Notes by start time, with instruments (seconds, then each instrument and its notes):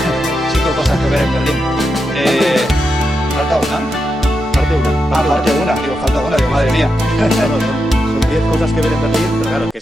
Already playing: fingered electric bass C2, steel-string acoustic guitar C3 E3 G3 E4 A4, clean electric guitar C3 C4 G4, analog synth pad G4 C5 E5 A5
0.23 steel-string acoustic guitar E3 G3 E4 A4, clean electric guitar G4, closed hi-hat
0.55 steel-string acoustic guitar G3 E4 A4, kick, closed hi-hat
0.85 fingered electric bass C2, steel-string acoustic guitar C3 E3 G3 E4 A4, analog synth pad B5, kick, closed hi-hat
1.14 steel-string acoustic guitar G3 E4 A4, clean electric guitar C4, closed hi-hat
1.46 steel-string acoustic guitar E3 G3 E4 A4, clean electric guitar G4, closed hi-hat
1.76 steel-string acoustic guitar C3 E3 G3 E4 A4, clean electric guitar C4, snare
1.95 snare
2.07 steel-string acoustic guitar E3 G3 E4 A4, clean electric guitar G4
2.25 snare
2.37 steel-string acoustic guitar G3 E4 A4, snare
2.56 snare
2.68 fingered electric bass D2, steel-string acoustic guitar D3 A3 D4 F#4, kick, crash
2.98 steel-string acoustic guitar A3 D4 F#4, ride
3.30 steel-string acoustic guitar D3 A3 D4 F#4, ride
3.61 steel-string acoustic guitar D3 A3 D4 F#4, snare, ride
3.91 steel-string acoustic guitar D3 A3 D4 F#4, ride
4.22 steel-string acoustic guitar A3 D4 F#4, kick, ride
4.53 fingered electric bass D2, steel-string acoustic guitar D3 A3 D4 F#4, kick, ride
4.84 steel-string acoustic guitar A3 D4 F#4, ride
5.15 steel-string acoustic guitar D3 A3 D4, ride
5.19 steel-string acoustic guitar F#4
5.46 steel-string acoustic guitar D3 A3 D4 F#4, snare, ride
5.76 steel-string acoustic guitar D3 A3 D4 F#4, ride
6.07 steel-string acoustic guitar A3 D4 F#4, kick, ride
6.37 fingered electric bass A1, steel-string acoustic guitar A2 E3 A3 C4 E4, kick, ride
6.67 steel-string acoustic guitar A3 C4 E4, ride
6.98 steel-string acoustic guitar E3 A3 C4 E4, ride
7.29 steel-string acoustic guitar A2 E3 A3 C4 E4, snare, ride
7.60 steel-string acoustic guitar E3 A3 C4 E4, ride
7.90 steel-string acoustic guitar A3 C4 E4, kick, ride
8.21 fingered electric bass A1, steel-string acoustic guitar A2 E3 A3 C4 E4, kick, ride
8.52 steel-string acoustic guitar A3 C4 E4, ride
8.82 steel-string acoustic guitar E3 A3 C4 E4, ride
9.13 steel-string acoustic guitar A2 E3 A3 C4 E4, snare, ride
9.44 steel-string acoustic guitar E3 A3 C4 E4, ride